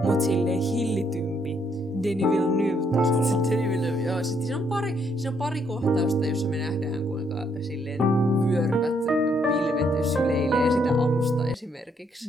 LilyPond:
\new Staff \with { instrumentName = "Tine electric piano" } { \time 4/4 \key bes \major \tempo 4 = 83 << { f''16 r2. r8. | r1 | r2. <g g'>4 | <bes bes'>8 <ees' ees''>8 <d' d''>4 <c' c''>8 <ces' ces''>4. | } \\ { <aes, c' ees' g' bes'>2. <f c' ees' g' a'>4 | <bes, c' d' f' a'>1 | <aes, c' ees' g' bes'>2. <bes, c' d' f' g'>4 | r4. <f, ees bes'>4. <b, dis ais'>4 | } >> }